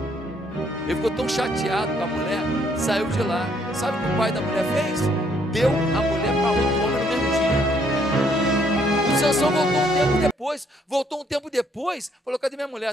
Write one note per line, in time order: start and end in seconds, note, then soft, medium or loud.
0.00 0.50 E3 medium
0.00 0.19 G#3 medium
0.00 0.22 G#3 medium
0.00 0.50 C#4 medium
0.00 0.21 E4 medium
0.00 0.22 E4 medium
0.00 0.50 G#4 medium
0.00 0.50 C#5 medium
0.00 0.22 E5 medium
0.00 0.23 E5 medium
0.22 0.35 C#2 medium
0.22 0.31 C#2 soft
0.22 0.30 E3 medium
0.22 0.54 F#3 medium
0.52 0.66 D#2 medium
0.52 0.62 D#2 medium
0.52 2.92 C#3 medium
0.52 0.83 G3 medium
0.52 2.92 G3 medium
0.52 1.17 G3 medium
0.52 1.13 D#4 loud
0.52 3.04 D#4 medium
0.52 1.14 D#4 medium
0.52 3.09 G4 medium
0.52 3.09 A#4 medium
0.52 5.43 D#5 medium
0.52 1.20 D#5 medium
0.52 1.14 D#5 medium
0.86 0.99 D#2 medium
0.86 0.94 D#2 medium
0.86 0.94 D#3 medium
1.17 1.25 D#2 medium
1.17 1.31 D#2 medium
1.17 1.27 C#3 medium
1.17 2.46 A#3 medium
1.17 1.82 G4 loud
1.17 1.84 G4 medium
1.17 1.80 G5 medium
1.17 1.83 G5 loud
1.17 1.81 G5 medium
1.49 1.57 D#2 medium
1.49 1.63 D#2 medium
1.49 1.80 G3 medium
1.81 1.89 D#2 medium
1.81 1.95 D#2 medium
1.81 1.91 D#3 medium
1.81 2.77 D#4 loud
1.81 2.77 D#4 medium
1.81 2.80 D#5 medium
1.81 2.77 D#5 loud
1.81 2.77 D#5 medium
2.14 2.22 D#2 medium
2.14 2.27 D#2 medium
2.14 2.22 C#3 medium
2.45 2.53 D#2 loud
2.45 2.59 D#2 medium
2.45 2.76 G3 medium
2.45 2.77 C4 medium
2.76 2.85 D#2 medium
2.76 2.90 D#2 medium
2.76 2.87 D#3 medium
2.76 3.08 A#3 medium
2.76 3.08 C#4 medium
2.76 3.09 C#4 medium
2.76 3.08 C#5 medium
2.76 3.09 C#5 medium
3.08 3.17 G#1 loud
3.08 3.23 G#1 medium
3.08 5.58 F#3 medium
3.08 3.39 F#3 medium
3.08 3.40 G#3 medium
3.08 3.71 B3 loud
3.08 5.58 B3 medium
3.08 3.74 B3 medium
3.08 5.62 B3 medium
3.08 5.43 B3 loud
3.08 5.43 F#4 loud
3.08 5.43 G#4 medium
3.08 3.70 B4 loud
3.08 3.72 B4 medium
3.08 3.73 B4 medium
3.40 3.48 G#1 medium
3.40 3.55 G#1 medium
3.40 3.49 D#3 medium
3.40 3.72 F#3 medium
3.71 3.80 G#1 medium
3.71 3.86 G#1 medium
3.71 3.81 D#3 medium
3.71 4.34 G#3 medium
3.71 4.35 C#4 medium
3.71 4.36 C#4 loud
3.71 4.35 C#5 loud
3.71 4.34 C#5 loud
3.71 4.35 C#5 loud
4.03 4.11 G#1 loud
4.03 4.18 G#1 loud
4.03 4.33 F#3 loud
4.34 4.42 G#1 medium
4.34 4.49 G#1 medium
4.34 4.44 D#3 medium
4.34 4.66 F#3 medium
4.34 5.28 D#4 loud
4.34 5.31 D#4 loud
4.34 5.28 D#5 medium
4.34 5.30 D#5 loud
4.66 4.74 G#1 medium
4.66 4.81 G#1 medium
4.66 4.76 D#3 medium
4.66 4.99 B3 medium
4.98 5.06 G#1 loud
4.98 5.12 G#1 loud
4.98 5.28 F#3 medium
4.98 5.30 G#3 loud
5.29 5.38 G#1 medium
5.29 5.44 G#1 medium
5.29 5.37 D#3 medium
5.29 5.62 F#3 medium
5.60 5.69 C#2 loud
5.60 5.74 C#2 loud
5.60 10.31 E3 loud
5.60 5.92 E3 loud
5.60 5.91 E3 loud
5.60 10.31 E3 loud
5.60 10.31 C#4 loud
5.60 10.31 C#4 medium
5.60 10.31 C#4 loud
5.60 6.25 E4 loud
5.60 6.20 E4 loud
5.60 10.31 G#4 loud
5.60 10.31 C#5 loud
5.60 6.20 E5 loud
5.60 6.21 E5 loud
5.92 6.00 C#2 medium
5.92 6.06 C#2 medium
5.92 6.02 C#3 medium
5.92 6.24 G#3 medium
6.23 6.31 C#2 medium
6.23 6.37 C#2 medium
6.23 6.34 C#3 medium
6.23 6.56 F#3 loud
6.23 6.87 G#4 loud
6.23 6.86 G#4 loud
6.23 6.87 G#5 loud
6.23 6.86 G#5 loud
6.55 6.63 C#2 loud
6.55 6.68 C#2 loud
6.55 6.85 E3 loud
6.55 6.87 E3 loud
6.86 6.95 C#2 medium
6.86 7.00 C#2 medium
6.86 6.96 C#3 medium
6.86 7.19 G#3 loud
6.86 7.80 E4 loud
6.86 7.81 E4 loud
6.86 7.81 E5 loud
6.86 7.80 E5 loud
6.86 7.85 E5 loud
7.18 7.26 C#2 medium
7.18 7.32 C#2 medium
7.18 7.26 C#3 medium
7.18 7.51 F#3 medium
7.49 7.57 C#2 loud
7.49 7.63 C#2 loud
7.49 7.79 E3 loud
7.49 7.82 E3 loud
7.80 7.88 C#2 medium
7.80 7.94 C#2 medium
7.80 7.90 C#3 medium
7.80 9.40 G#3 loud
7.80 8.15 D#4 loud
7.80 8.14 D#4 loud
7.80 8.13 D#5 loud
7.80 8.14 D#5 loud
8.12 8.20 C#2 loud
8.12 8.25 C#2 loud
8.12 8.43 E3 loud
8.12 8.75 E4 loud
8.12 8.76 E5 loud
8.12 8.78 E5 loud
8.43 8.51 C#2 medium
8.43 8.57 C#2 medium
8.43 8.53 C#3 medium
8.75 8.83 C#2 medium
8.75 8.88 C#2 medium
8.75 8.85 C#3 medium
8.75 9.41 G#4 loud
8.75 9.40 G#4 loud
8.75 9.39 G#5 loud
8.75 9.40 G#5 loud
9.07 9.20 C#2 loud
9.07 9.15 C#2 loud
9.07 9.37 E3 loud
9.37 9.47 C#2 medium
9.37 9.52 C#2 medium
9.37 9.47 C#3 medium
9.37 9.71 F#3 loud
9.37 10.31 F#4 loud
9.37 10.31 F#5 loud
9.69 9.82 C#2 medium
9.69 9.78 C#2 medium
9.69 9.78 C#3 medium
9.69 10.03 E3 loud
10.02 10.14 C#2 loud
10.02 10.10 C#2 loud
10.02 10.31 E3 loud
10.02 10.31 A3 loud